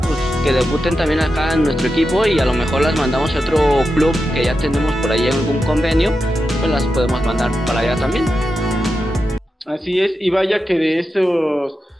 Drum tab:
CC |x---------------|----------------|----------------|----------------|
HH |xxxxx-xxxxxxx-xx|xxxxx-xxxxxxx-xx|xxxxx-xxxxxxx-xx|xxxxx-xxxxxxx-xx|
SD |----o-------o---|----o-------o---|----o-------o---|----o-------o---|
BD |o-----o-o-------|o-----o-o-----o-|o-----o-o-------|o-----o-o-----o-|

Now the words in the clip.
Pues que debuten también acá en nuestro equipo y a lo mejor las mandamos a otro club que ya tenemos por ahí en algún convenio, pues las podemos mandar para allá también. Así es, y vaya que de esos,